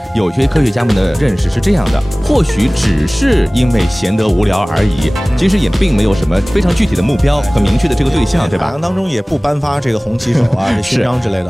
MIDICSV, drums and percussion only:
0, 0, Header, 1, 2, 480
1, 0, Start_track
1, 0, Key_signature, 0, "minor"
1, 0, Tempo, 483871
1, 417, Time_signature, 4, 2, 24, 8
1, 10580, End_track
2, 0, Start_track
2, 0, Title_t, "Drums"
2, 417, Note_on_c, 9, 36, 120
2, 417, Note_on_c, 9, 42, 79
2, 417, Note_on_c, 9, 82, 45
2, 419, Note_off_c, 9, 42, 0
2, 419, Note_on_c, 9, 42, 78
2, 516, Note_off_c, 9, 36, 0
2, 516, Note_off_c, 9, 82, 0
2, 518, Note_off_c, 9, 42, 0
2, 555, Note_on_c, 9, 46, 59
2, 555, Note_on_c, 9, 82, 22
2, 650, Note_on_c, 9, 42, 75
2, 654, Note_off_c, 9, 46, 0
2, 654, Note_off_c, 9, 82, 0
2, 657, Note_on_c, 9, 46, 107
2, 657, Note_on_c, 9, 82, 77
2, 750, Note_off_c, 9, 42, 0
2, 756, Note_off_c, 9, 46, 0
2, 756, Note_off_c, 9, 82, 0
2, 794, Note_on_c, 9, 42, 38
2, 795, Note_on_c, 9, 82, 33
2, 891, Note_off_c, 9, 42, 0
2, 891, Note_on_c, 9, 42, 86
2, 894, Note_off_c, 9, 82, 0
2, 896, Note_on_c, 9, 36, 114
2, 896, Note_on_c, 9, 38, 122
2, 897, Note_off_c, 9, 38, 0
2, 897, Note_on_c, 9, 38, 107
2, 898, Note_off_c, 9, 42, 0
2, 898, Note_on_c, 9, 42, 81
2, 898, Note_on_c, 9, 82, 46
2, 996, Note_off_c, 9, 36, 0
2, 996, Note_off_c, 9, 38, 0
2, 997, Note_off_c, 9, 42, 0
2, 997, Note_off_c, 9, 82, 0
2, 1035, Note_on_c, 9, 42, 55
2, 1035, Note_on_c, 9, 82, 22
2, 1134, Note_off_c, 9, 42, 0
2, 1134, Note_off_c, 9, 82, 0
2, 1138, Note_on_c, 9, 46, 108
2, 1138, Note_on_c, 9, 82, 81
2, 1142, Note_on_c, 9, 42, 72
2, 1237, Note_off_c, 9, 46, 0
2, 1237, Note_off_c, 9, 82, 0
2, 1241, Note_off_c, 9, 42, 0
2, 1274, Note_on_c, 9, 42, 38
2, 1274, Note_on_c, 9, 82, 34
2, 1373, Note_off_c, 9, 42, 0
2, 1373, Note_off_c, 9, 82, 0
2, 1376, Note_on_c, 9, 36, 119
2, 1376, Note_on_c, 9, 42, 87
2, 1378, Note_off_c, 9, 42, 0
2, 1378, Note_on_c, 9, 42, 85
2, 1378, Note_on_c, 9, 82, 47
2, 1475, Note_off_c, 9, 36, 0
2, 1477, Note_off_c, 9, 42, 0
2, 1477, Note_off_c, 9, 82, 0
2, 1515, Note_on_c, 9, 42, 51
2, 1515, Note_on_c, 9, 82, 22
2, 1614, Note_off_c, 9, 42, 0
2, 1614, Note_off_c, 9, 82, 0
2, 1615, Note_on_c, 9, 46, 72
2, 1617, Note_off_c, 9, 46, 0
2, 1617, Note_on_c, 9, 46, 108
2, 1617, Note_on_c, 9, 82, 82
2, 1716, Note_off_c, 9, 46, 0
2, 1716, Note_off_c, 9, 82, 0
2, 1754, Note_on_c, 9, 42, 40
2, 1754, Note_on_c, 9, 82, 33
2, 1853, Note_off_c, 9, 42, 0
2, 1853, Note_off_c, 9, 82, 0
2, 1853, Note_on_c, 9, 42, 88
2, 1855, Note_on_c, 9, 38, 127
2, 1856, Note_off_c, 9, 38, 0
2, 1856, Note_on_c, 9, 36, 116
2, 1856, Note_on_c, 9, 38, 124
2, 1858, Note_off_c, 9, 42, 0
2, 1858, Note_on_c, 9, 42, 82
2, 1858, Note_on_c, 9, 82, 45
2, 1956, Note_off_c, 9, 36, 0
2, 1956, Note_off_c, 9, 38, 0
2, 1957, Note_off_c, 9, 42, 0
2, 1957, Note_off_c, 9, 82, 0
2, 1982, Note_on_c, 9, 38, 45
2, 1994, Note_on_c, 9, 42, 55
2, 1994, Note_on_c, 9, 82, 22
2, 2082, Note_off_c, 9, 38, 0
2, 2093, Note_off_c, 9, 42, 0
2, 2093, Note_off_c, 9, 82, 0
2, 2095, Note_on_c, 9, 42, 66
2, 2097, Note_on_c, 9, 46, 110
2, 2097, Note_on_c, 9, 82, 82
2, 2194, Note_off_c, 9, 42, 0
2, 2197, Note_off_c, 9, 46, 0
2, 2197, Note_off_c, 9, 82, 0
2, 2233, Note_on_c, 9, 38, 61
2, 2234, Note_on_c, 9, 42, 39
2, 2234, Note_on_c, 9, 82, 34
2, 2333, Note_off_c, 9, 38, 0
2, 2333, Note_off_c, 9, 42, 0
2, 2333, Note_off_c, 9, 82, 0
2, 2336, Note_on_c, 9, 36, 127
2, 2336, Note_on_c, 9, 42, 82
2, 2336, Note_on_c, 9, 82, 43
2, 2435, Note_off_c, 9, 36, 0
2, 2436, Note_off_c, 9, 42, 0
2, 2436, Note_off_c, 9, 82, 0
2, 2473, Note_on_c, 9, 42, 54
2, 2473, Note_on_c, 9, 82, 22
2, 2570, Note_off_c, 9, 42, 0
2, 2570, Note_on_c, 9, 42, 67
2, 2572, Note_off_c, 9, 82, 0
2, 2574, Note_on_c, 9, 38, 57
2, 2576, Note_on_c, 9, 46, 109
2, 2576, Note_on_c, 9, 82, 76
2, 2670, Note_off_c, 9, 42, 0
2, 2673, Note_off_c, 9, 38, 0
2, 2676, Note_off_c, 9, 46, 0
2, 2676, Note_off_c, 9, 82, 0
2, 2713, Note_on_c, 9, 42, 36
2, 2713, Note_on_c, 9, 82, 32
2, 2810, Note_off_c, 9, 42, 0
2, 2810, Note_on_c, 9, 42, 86
2, 2812, Note_off_c, 9, 82, 0
2, 2813, Note_on_c, 9, 38, 111
2, 2815, Note_off_c, 9, 38, 0
2, 2815, Note_on_c, 9, 38, 121
2, 2816, Note_off_c, 9, 42, 0
2, 2816, Note_on_c, 9, 36, 123
2, 2816, Note_on_c, 9, 42, 77
2, 2816, Note_on_c, 9, 82, 43
2, 2914, Note_off_c, 9, 38, 0
2, 2915, Note_off_c, 9, 42, 0
2, 2915, Note_off_c, 9, 82, 0
2, 2916, Note_off_c, 9, 36, 0
2, 2953, Note_on_c, 9, 42, 54
2, 2953, Note_on_c, 9, 82, 22
2, 2957, Note_on_c, 9, 38, 45
2, 3050, Note_off_c, 9, 42, 0
2, 3050, Note_on_c, 9, 42, 74
2, 3052, Note_off_c, 9, 82, 0
2, 3056, Note_off_c, 9, 38, 0
2, 3056, Note_on_c, 9, 46, 111
2, 3056, Note_on_c, 9, 82, 80
2, 3149, Note_off_c, 9, 42, 0
2, 3156, Note_off_c, 9, 46, 0
2, 3156, Note_off_c, 9, 82, 0
2, 3193, Note_on_c, 9, 42, 38
2, 3193, Note_on_c, 9, 82, 33
2, 3292, Note_off_c, 9, 42, 0
2, 3292, Note_off_c, 9, 82, 0
2, 3296, Note_on_c, 9, 42, 89
2, 3297, Note_off_c, 9, 42, 0
2, 3297, Note_on_c, 9, 36, 122
2, 3297, Note_on_c, 9, 42, 83
2, 3297, Note_on_c, 9, 82, 43
2, 3396, Note_off_c, 9, 36, 0
2, 3396, Note_off_c, 9, 42, 0
2, 3396, Note_off_c, 9, 82, 0
2, 3434, Note_on_c, 9, 42, 53
2, 3434, Note_on_c, 9, 82, 21
2, 3533, Note_off_c, 9, 42, 0
2, 3533, Note_off_c, 9, 82, 0
2, 3533, Note_on_c, 9, 42, 73
2, 3537, Note_on_c, 9, 46, 113
2, 3537, Note_on_c, 9, 82, 78
2, 3633, Note_off_c, 9, 42, 0
2, 3636, Note_off_c, 9, 46, 0
2, 3636, Note_off_c, 9, 82, 0
2, 3672, Note_on_c, 9, 42, 45
2, 3673, Note_on_c, 9, 46, 66
2, 3673, Note_on_c, 9, 82, 32
2, 3771, Note_off_c, 9, 42, 0
2, 3772, Note_off_c, 9, 46, 0
2, 3772, Note_off_c, 9, 82, 0
2, 3775, Note_on_c, 9, 38, 124
2, 3776, Note_on_c, 9, 42, 82
2, 3776, Note_on_c, 9, 82, 43
2, 3777, Note_on_c, 9, 36, 125
2, 3778, Note_off_c, 9, 42, 0
2, 3778, Note_on_c, 9, 42, 90
2, 3779, Note_off_c, 9, 38, 0
2, 3779, Note_on_c, 9, 38, 119
2, 3875, Note_off_c, 9, 82, 0
2, 3876, Note_off_c, 9, 36, 0
2, 3877, Note_off_c, 9, 42, 0
2, 3878, Note_off_c, 9, 38, 0
2, 3906, Note_on_c, 9, 38, 61
2, 3913, Note_on_c, 9, 42, 54
2, 3913, Note_on_c, 9, 82, 21
2, 4006, Note_off_c, 9, 38, 0
2, 4012, Note_off_c, 9, 42, 0
2, 4012, Note_off_c, 9, 82, 0
2, 4016, Note_on_c, 9, 46, 115
2, 4016, Note_on_c, 9, 82, 79
2, 4022, Note_on_c, 9, 42, 75
2, 4115, Note_off_c, 9, 46, 0
2, 4115, Note_off_c, 9, 82, 0
2, 4121, Note_off_c, 9, 42, 0
2, 4153, Note_on_c, 9, 42, 36
2, 4153, Note_on_c, 9, 82, 33
2, 4154, Note_on_c, 9, 38, 45
2, 4252, Note_off_c, 9, 42, 0
2, 4252, Note_off_c, 9, 82, 0
2, 4253, Note_off_c, 9, 38, 0
2, 4255, Note_on_c, 9, 42, 91
2, 4256, Note_off_c, 9, 42, 0
2, 4256, Note_on_c, 9, 42, 79
2, 4256, Note_on_c, 9, 82, 42
2, 4257, Note_on_c, 9, 36, 125
2, 4355, Note_off_c, 9, 42, 0
2, 4355, Note_off_c, 9, 82, 0
2, 4356, Note_off_c, 9, 36, 0
2, 4393, Note_on_c, 9, 46, 67
2, 4393, Note_on_c, 9, 82, 21
2, 4492, Note_off_c, 9, 46, 0
2, 4492, Note_off_c, 9, 82, 0
2, 4496, Note_on_c, 9, 46, 113
2, 4496, Note_on_c, 9, 82, 74
2, 4505, Note_on_c, 9, 42, 74
2, 4595, Note_off_c, 9, 46, 0
2, 4595, Note_off_c, 9, 82, 0
2, 4604, Note_off_c, 9, 42, 0
2, 4633, Note_on_c, 9, 42, 36
2, 4633, Note_on_c, 9, 82, 31
2, 4732, Note_off_c, 9, 42, 0
2, 4732, Note_off_c, 9, 82, 0
2, 4735, Note_on_c, 9, 38, 122
2, 4736, Note_on_c, 9, 42, 77
2, 4736, Note_on_c, 9, 82, 44
2, 4737, Note_on_c, 9, 36, 123
2, 4738, Note_off_c, 9, 38, 0
2, 4738, Note_on_c, 9, 38, 112
2, 4739, Note_off_c, 9, 42, 0
2, 4739, Note_on_c, 9, 42, 86
2, 4835, Note_off_c, 9, 82, 0
2, 4836, Note_off_c, 9, 36, 0
2, 4837, Note_off_c, 9, 38, 0
2, 4838, Note_off_c, 9, 42, 0
2, 4873, Note_on_c, 9, 42, 53
2, 4873, Note_on_c, 9, 82, 22
2, 4972, Note_off_c, 9, 42, 0
2, 4972, Note_off_c, 9, 82, 0
2, 4976, Note_on_c, 9, 46, 110
2, 4976, Note_on_c, 9, 82, 77
2, 4990, Note_on_c, 9, 42, 74
2, 5075, Note_off_c, 9, 46, 0
2, 5075, Note_off_c, 9, 82, 0
2, 5090, Note_off_c, 9, 42, 0
2, 5112, Note_on_c, 9, 42, 39
2, 5112, Note_on_c, 9, 82, 33
2, 5212, Note_off_c, 9, 42, 0
2, 5212, Note_off_c, 9, 82, 0
2, 5212, Note_on_c, 9, 42, 86
2, 5217, Note_off_c, 9, 42, 0
2, 5217, Note_on_c, 9, 36, 123
2, 5217, Note_on_c, 9, 42, 80
2, 5217, Note_on_c, 9, 82, 43
2, 5316, Note_off_c, 9, 42, 0
2, 5316, Note_off_c, 9, 82, 0
2, 5317, Note_off_c, 9, 36, 0
2, 5352, Note_on_c, 9, 42, 50
2, 5352, Note_on_c, 9, 82, 20
2, 5452, Note_off_c, 9, 42, 0
2, 5452, Note_off_c, 9, 82, 0
2, 5456, Note_on_c, 9, 46, 114
2, 5456, Note_on_c, 9, 82, 78
2, 5458, Note_off_c, 9, 46, 0
2, 5458, Note_on_c, 9, 46, 76
2, 5555, Note_off_c, 9, 82, 0
2, 5557, Note_off_c, 9, 46, 0
2, 5593, Note_on_c, 9, 42, 38
2, 5593, Note_on_c, 9, 82, 32
2, 5692, Note_off_c, 9, 42, 0
2, 5692, Note_off_c, 9, 82, 0
2, 5695, Note_on_c, 9, 38, 112
2, 5696, Note_off_c, 9, 38, 0
2, 5696, Note_on_c, 9, 38, 125
2, 5697, Note_on_c, 9, 36, 127
2, 5697, Note_on_c, 9, 42, 79
2, 5697, Note_on_c, 9, 82, 44
2, 5700, Note_off_c, 9, 42, 0
2, 5700, Note_on_c, 9, 42, 88
2, 5795, Note_off_c, 9, 38, 0
2, 5796, Note_off_c, 9, 36, 0
2, 5796, Note_off_c, 9, 82, 0
2, 5799, Note_off_c, 9, 42, 0
2, 5826, Note_on_c, 9, 38, 43
2, 5833, Note_on_c, 9, 42, 52
2, 5833, Note_on_c, 9, 82, 21
2, 5926, Note_off_c, 9, 38, 0
2, 5932, Note_off_c, 9, 42, 0
2, 5932, Note_off_c, 9, 82, 0
2, 5935, Note_on_c, 9, 42, 72
2, 5936, Note_on_c, 9, 46, 118
2, 5936, Note_on_c, 9, 82, 79
2, 6034, Note_off_c, 9, 42, 0
2, 6036, Note_off_c, 9, 46, 0
2, 6036, Note_off_c, 9, 82, 0
2, 6073, Note_on_c, 9, 42, 36
2, 6073, Note_on_c, 9, 82, 31
2, 6077, Note_on_c, 9, 38, 51
2, 6170, Note_off_c, 9, 42, 0
2, 6170, Note_on_c, 9, 42, 81
2, 6172, Note_off_c, 9, 82, 0
2, 6176, Note_off_c, 9, 38, 0
2, 6176, Note_off_c, 9, 42, 0
2, 6176, Note_on_c, 9, 42, 74
2, 6176, Note_on_c, 9, 82, 44
2, 6177, Note_on_c, 9, 36, 126
2, 6275, Note_off_c, 9, 42, 0
2, 6275, Note_off_c, 9, 82, 0
2, 6276, Note_off_c, 9, 36, 0
2, 6312, Note_on_c, 9, 42, 51
2, 6312, Note_on_c, 9, 82, 22
2, 6412, Note_off_c, 9, 42, 0
2, 6412, Note_off_c, 9, 82, 0
2, 6412, Note_on_c, 9, 42, 71
2, 6413, Note_on_c, 9, 38, 63
2, 6415, Note_on_c, 9, 46, 106
2, 6415, Note_on_c, 9, 82, 78
2, 6511, Note_off_c, 9, 42, 0
2, 6513, Note_off_c, 9, 38, 0
2, 6515, Note_off_c, 9, 46, 0
2, 6515, Note_off_c, 9, 82, 0
2, 6552, Note_on_c, 9, 42, 35
2, 6552, Note_on_c, 9, 82, 32
2, 6651, Note_off_c, 9, 42, 0
2, 6651, Note_off_c, 9, 82, 0
2, 6654, Note_on_c, 9, 38, 117
2, 6655, Note_off_c, 9, 38, 0
2, 6655, Note_on_c, 9, 38, 124
2, 6656, Note_on_c, 9, 42, 75
2, 6656, Note_on_c, 9, 82, 45
2, 6657, Note_on_c, 9, 36, 127
2, 6662, Note_off_c, 9, 42, 0
2, 6662, Note_on_c, 9, 42, 89
2, 6755, Note_off_c, 9, 38, 0
2, 6755, Note_off_c, 9, 82, 0
2, 6756, Note_off_c, 9, 36, 0
2, 6761, Note_off_c, 9, 42, 0
2, 6792, Note_on_c, 9, 42, 50
2, 6792, Note_on_c, 9, 82, 23
2, 6798, Note_on_c, 9, 38, 48
2, 6892, Note_off_c, 9, 42, 0
2, 6892, Note_off_c, 9, 82, 0
2, 6896, Note_on_c, 9, 46, 116
2, 6896, Note_on_c, 9, 82, 81
2, 6897, Note_off_c, 9, 38, 0
2, 6901, Note_on_c, 9, 42, 71
2, 6996, Note_off_c, 9, 46, 0
2, 6996, Note_off_c, 9, 82, 0
2, 7000, Note_off_c, 9, 42, 0
2, 7033, Note_on_c, 9, 42, 37
2, 7033, Note_on_c, 9, 82, 34
2, 7131, Note_off_c, 9, 42, 0
2, 7131, Note_on_c, 9, 42, 88
2, 7132, Note_off_c, 9, 82, 0
2, 7136, Note_off_c, 9, 42, 0
2, 7136, Note_on_c, 9, 36, 125
2, 7136, Note_on_c, 9, 42, 76
2, 7136, Note_on_c, 9, 82, 47
2, 7235, Note_off_c, 9, 42, 0
2, 7235, Note_off_c, 9, 82, 0
2, 7236, Note_off_c, 9, 36, 0
2, 7273, Note_on_c, 9, 42, 49
2, 7273, Note_on_c, 9, 82, 22
2, 7373, Note_off_c, 9, 42, 0
2, 7373, Note_off_c, 9, 82, 0
2, 7376, Note_on_c, 9, 46, 115
2, 7376, Note_on_c, 9, 82, 79
2, 7384, Note_on_c, 9, 42, 70
2, 7475, Note_off_c, 9, 46, 0
2, 7475, Note_off_c, 9, 82, 0
2, 7483, Note_off_c, 9, 42, 0
2, 7513, Note_on_c, 9, 46, 67
2, 7513, Note_on_c, 9, 82, 35
2, 7514, Note_on_c, 9, 42, 46
2, 7612, Note_off_c, 9, 46, 0
2, 7612, Note_off_c, 9, 82, 0
2, 7613, Note_off_c, 9, 42, 0
2, 7614, Note_on_c, 9, 38, 121
2, 7616, Note_on_c, 9, 36, 124
2, 7616, Note_on_c, 9, 42, 91
2, 7616, Note_on_c, 9, 82, 42
2, 7618, Note_off_c, 9, 38, 0
2, 7618, Note_on_c, 9, 38, 121
2, 7715, Note_off_c, 9, 36, 0
2, 7715, Note_off_c, 9, 42, 0
2, 7715, Note_off_c, 9, 82, 0
2, 7717, Note_off_c, 9, 38, 0
2, 7749, Note_on_c, 9, 38, 55
2, 7752, Note_on_c, 9, 42, 52
2, 7752, Note_on_c, 9, 82, 22
2, 7848, Note_off_c, 9, 38, 0
2, 7851, Note_off_c, 9, 42, 0
2, 7851, Note_off_c, 9, 82, 0
2, 7856, Note_on_c, 9, 42, 70
2, 7856, Note_on_c, 9, 46, 118
2, 7856, Note_on_c, 9, 82, 81
2, 7955, Note_off_c, 9, 42, 0
2, 7955, Note_off_c, 9, 46, 0
2, 7955, Note_off_c, 9, 82, 0
2, 7990, Note_on_c, 9, 38, 41
2, 7993, Note_on_c, 9, 42, 36
2, 7993, Note_on_c, 9, 82, 33
2, 8089, Note_off_c, 9, 38, 0
2, 8092, Note_off_c, 9, 42, 0
2, 8092, Note_off_c, 9, 82, 0
2, 8096, Note_on_c, 9, 36, 108
2, 8096, Note_on_c, 9, 43, 109
2, 8195, Note_off_c, 9, 36, 0
2, 8196, Note_off_c, 9, 43, 0
2, 10580, End_track
0, 0, End_of_file